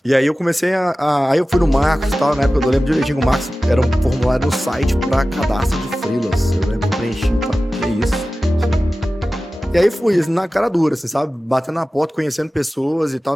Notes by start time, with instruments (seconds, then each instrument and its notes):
1.52 analog synth bass F1, tine electric piano G#3 D#4 G4 A#4, clean electric guitar A#3, kick, closed hi-hat
1.72 closed hi-hat
1.82 muted clean electric guitar stroke, kick, closed hi-hat
2.02 analog synth bass G1, clean electric guitar G#3, closed hi-hat
2.12 clean electric guitar C4, snare, clap, closed hi-hat
2.32 analog synth bass A#1, closed hi-hat
2.42 analog synth bass A#1, tine electric piano A#3 D4 G#4 C5, muted clean electric guitar stroke, kick, closed hi-hat
2.62 clean electric guitar C4, closed hi-hat
2.72 muted clean electric guitar stroke, kick, closed hi-hat
2.92 snare, closed hi-hat
3.02 analog synth bass C2, clean electric guitar D4, closed hi-hat
3.22 analog synth bass C2, clean electric guitar A#3, kick, closed hi-hat
3.33 clean electric guitar C4, snare, clap, closed hi-hat
3.53 closed hi-hat
3.62 analog synth bass D#2, tine electric piano G3 D#4 F4 D5, muted clean electric guitar stroke, closed hi-hat
3.82 clean electric guitar A#3, closed hi-hat
3.93 clean electric guitar D#4, kick, closed hi-hat
4.12 closed hi-hat
4.22 muted clean electric guitar stroke, kick, closed hi-hat
4.42 analog synth bass F2, clean electric guitar A#3, closed hi-hat
4.53 clean electric guitar C4, snare, clap, closed hi-hat
4.72 analog synth bass D#2, closed hi-hat
4.82 analog synth bass D#2, tine electric piano G3 C4 F4 A4, muted clean electric guitar stroke, kick, closed hi-hat
4.91 tine electric piano A#4
5.02 clean electric guitar C4, closed hi-hat
5.13 muted clean electric guitar stroke, kick, closed hi-hat
5.32 snare, closed hi-hat
5.43 analog synth bass D#2, clean electric guitar D#4, kick, closed hi-hat
5.62 analog synth bass D#2, clean electric guitar A#3, kick, closed hi-hat
5.72 tine electric piano C6, muted clean electric guitar stroke, snare, clap, closed hi-hat
5.92 clean electric guitar C4, closed hi-hat
6.03 clean electric guitar A#3, tine electric piano D#5, closed hi-hat
6.22 closed hi-hat
6.33 analog synth bass F2, tine electric piano G#3 D#4 G4 A4, clean electric guitar A#3, kick, closed hi-hat
6.40 tine electric piano A#4
6.52 closed hi-hat
6.62 muted clean electric guitar stroke, kick, closed hi-hat
6.82 analog synth bass G2, clean electric guitar G#3, closed hi-hat
6.92 clean electric guitar C4, snare, clap, closed hi-hat
7.12 analog synth bass A#1, closed hi-hat
7.22 analog synth bass A#1, tine electric piano A#3 D4 G#4 C5, muted clean electric guitar stroke, kick, closed hi-hat
7.42 clean electric guitar C4, closed hi-hat
7.53 muted clean electric guitar stroke, kick, closed hi-hat
7.72 snare, closed hi-hat
7.82 analog synth bass C2, clean electric guitar D4, closed hi-hat
8.02 analog synth bass C2, clean electric guitar A#3, kick, closed hi-hat
8.13 clean electric guitar C4, snare, clap, closed hi-hat
8.33 closed hi-hat
8.42 analog synth bass D#2, tine electric piano G3 D#4 F4 D5, muted clean electric guitar stroke, closed hi-hat
8.62 clean electric guitar A#3, closed hi-hat
8.73 clean electric guitar D#4, kick, closed hi-hat
8.92 closed hi-hat
9.03 tine electric piano G4 D5, muted clean electric guitar stroke, kick, closed hi-hat
9.22 analog synth bass F2, clean electric guitar A#3, tine electric piano C5 F5, kick, closed hi-hat
9.32 clean electric guitar C4, snare, clap, closed hi-hat
9.52 analog synth bass D#2, tine electric piano A#4 D#5, closed hi-hat
9.62 analog synth bass D#2, tine electric piano G3 C4 F4 A#4, muted clean electric guitar stroke, kick, closed hi-hat
9.82 clean electric guitar C4, closed hi-hat
9.93 muted clean electric guitar stroke, closed hi-hat
10.12 analog synth bass D#3, snare, closed hi-hat
10.23 clean electric guitar D#4, closed hi-hat
10.42 analog synth bass D#3, clean electric guitar A#3, closed hi-hat
10.53 analog synth bass A#1, tine electric piano G#3 C4 D4 A#4, muted clean electric guitar stroke, snare, clap, closed hi-hat
10.72 analog synth bass C2, clean electric guitar C4, closed hi-hat
10.82 analog synth bass A#1, clean electric guitar A#3, closed hi-hat
11.02 analog synth bass A1, snare, closed hi-hat